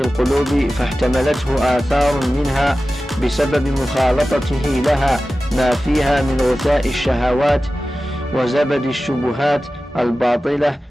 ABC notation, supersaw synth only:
X:1
M:4/4
L:1/16
Q:1/4=137
K:D
V:1 name="Supersaw synth"
[fa] d d [df] d d [db] d [fa] d [fa] d d [fa] d [eg] | A [eg] A A [eg] A A [ca] A A [ca] A [ca] A z A | [df] B B [ce] B B [Bg] B [df] B [df] B B [df] B [ce] | F [ce] F F [ce] F F [Af] F F [Af] F [ce] F z F |
d z3 d12- | d16 |]